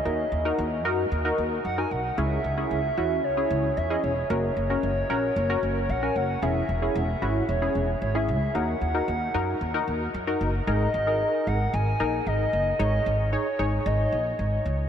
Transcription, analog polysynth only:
X:1
M:4/4
L:1/16
Q:1/4=113
K:D#phr
V:1 name="Analog polysynth"
[DFA]2 z [DFA]2 z [DFA]2 z [DFA]2 z2 [DFA]2 z | [CEG]2 z [CEG]2 z [CEF]2 z [CEG]2 z2 [CEG]2 z | [CFA]2 z [CFA]2 z [CFA]2 z [CFA]2 z2 [CFA]2 z | [CEG]2 z [CEG]2 z [CEF]2 z [CEG]2 z2 [CEG]2 z |
[DFA]2 z [DFA]2 z [DFA]2 z [DFA]2 z2 [DFA]2 z | [DGA]2 z [DGA]4 z3 [DGA]3 z3 | [DGc]2 z2 [DGc] z [DGc]4 z6 |]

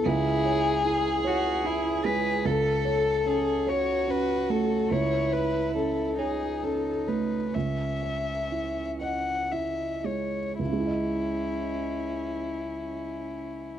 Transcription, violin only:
X:1
M:6/8
L:1/8
Q:3/8=46
K:C#m
V:1 name="Violin"
G3 F E G | A3 c B A | c B A G A B | e3 f e c |
E6 |]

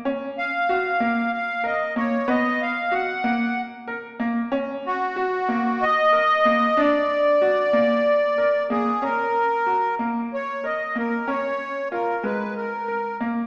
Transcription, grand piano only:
X:1
M:7/8
L:1/8
Q:1/4=93
K:Bbphr
V:1 name="Grand piano"
D2 G B,2 B B, | =B,2 ^F _B,2 B B, | D2 G B,2 B B, | =D2 G B,2 B B, |
D2 G B,2 B B, | D2 F A,2 B B, |]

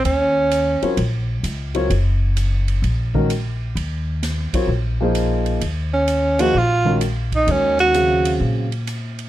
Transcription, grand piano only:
X:1
M:4/4
L:1/8
Q:"Swing" 1/4=129
K:Ebdor
V:1 name="Grand piano"
z3 [G,CFBd] z3 [G,CFBd] | z4 z [E,A,DGB] z2 | z3 [G,CFBd] z [F,B,EAc]3 | z3 [F,B,EAc] z [E,A,DGB] z2 |
[E,A,DGB]2 [D,G,CAf]3 z3 |]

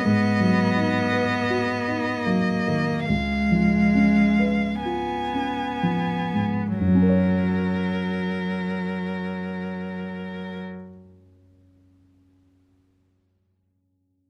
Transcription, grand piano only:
X:1
M:4/4
L:1/16
Q:1/4=32
K:F#
V:1 name="Grand piano"
G,, F, D B F D F, D, C,, E, C B E C E, G,, | [F,,F,CAc]16 |]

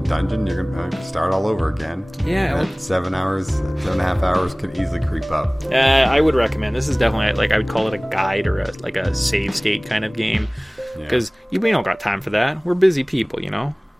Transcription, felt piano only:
X:1
M:4/4
L:1/16
Q:"Swing 16ths" 1/4=70
K:C
V:1 name="Felt piano"
z d B2 e e d8- d2 | z2 c4 e2 d2 c2 z4 | z d B2 e e d8- d2 | z2 c4 d3 z6 z |]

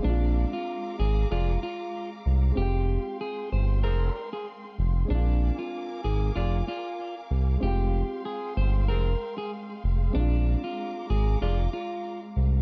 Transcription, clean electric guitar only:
X:1
M:4/4
L:1/16
Q:"Swing 16ths" 1/4=95
K:Bbmix
V:1 name="Clean electric guitar"
D3 F3 A2 F2 F3 z3 | G4 A2 c2 B3 A z4 | D3 F3 A2 F2 F3 z3 | G4 A2 c2 B3 A z4 |
D3 F3 A2 F2 F3 z3 |]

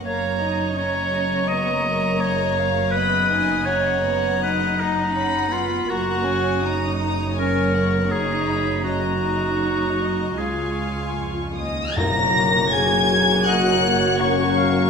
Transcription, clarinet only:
X:1
M:4/4
L:1/8
Q:1/4=81
K:F#
V:1 name="Clarinet"
c2 c2 d2 c2 | B2 c2 B D2 E | F3 z A2 G2 | F4 G2 z2 |
z4 d c f e |]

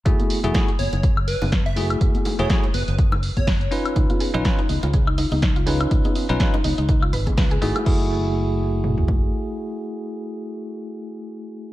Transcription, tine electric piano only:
X:1
M:4/4
L:1/16
Q:"Swing 16ths" 1/4=123
K:F#dor
V:1 name="Tine electric piano"
[A,EFG]3 [A,EFG] [A,EFG] z8 z [A,EFG]2- | [A,EFG]3 [A,EFG] [A,EFG] z8 z [CD^EB]2- | [CD^EB]3 [CDEB] [CDEB] z8 z [CDEB]2- | [CD^EB]3 [CDEB] [CDEB] z8 z [A,=EFG]2 |
[A,EFG]16- | [A,EFG]16 |]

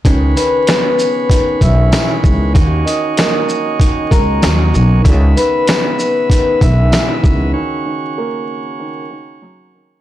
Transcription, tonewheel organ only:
X:1
M:4/4
L:1/8
Q:"Swing 16ths" 1/4=96
K:C#dor
V:1 name="Tonewheel organ"
[CB]8 | [CF]8 | [B,e]8 | [CF]8 |]
V:2 name="Tonewheel organ" clef=bass
C,8 | D,8 | C,8- | C,8 |]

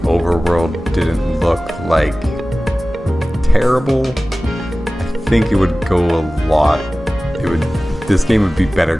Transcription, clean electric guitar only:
X:1
M:4/4
L:1/16
Q:"Swing 16ths" 1/4=109
K:Bbdor
V:1 name="Clean electric guitar"
z A B z2 B z d c2 z2 e2 z2 | z A B z2 B z d B2 z2 d z B G | z A B z2 B z d c2 z2 e2 z2 | z A B z2 B z d B2 z2 d z B G |]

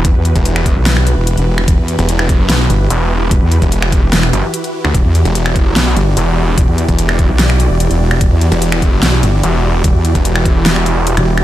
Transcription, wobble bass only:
X:1
M:4/4
L:1/16
Q:1/4=147
K:Em
V:1 name="Wobble bass" clef=bass
E,,, E,,2 z4 B,,,4 E,,,2 E,,,3 | E,,, E,,2 z6 z G,,,2 z4 | E,,, E,,2 z4 E,,,3 z6 | E,,, E,,2 z6 z G,,,2 z4 |
E,,, E,,2 z4 B,,,4 E,,,2 E,,,3 | E,,, E,,2 z6 z G,,,2 z4 | E,,, E,,2 z8 z2 E,,,3 |]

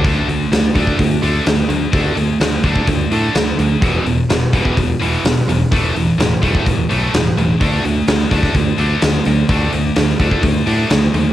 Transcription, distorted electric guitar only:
X:1
M:4/4
L:1/8
Q:1/4=127
K:Ddor
V:1 name="Distorted electric guitar" clef=bass
[D,A,D] [D,A,] [D,A,] [D,A,D] [D,A,] [D,A,D] [D,A,] [D,A,] | [D,A,D] [D,A,] [D,A,] [D,A,D] [D,A,] [D,A,D] [D,A,] [D,A,] | [E,,B,,E,] [E,,B,,] [E,,B,,] [E,,B,,E,] [E,,B,,] [E,,B,,E,] [E,,B,,] [E,,B,,] | [A,,E,A,] [A,,E,] [A,,E,] [A,,E,A,] [A,,E,] [A,,E,A,] [A,,E,] [A,,E,] |
[D,A,D] [D,A,] [D,A,] [D,A,D] [D,A,] [D,A,D] [D,A,] [D,A,] | [D,A,D] [D,A,] [D,A,] [D,A,D] [D,A,] [D,A,D] [D,A,] [D,A,] |]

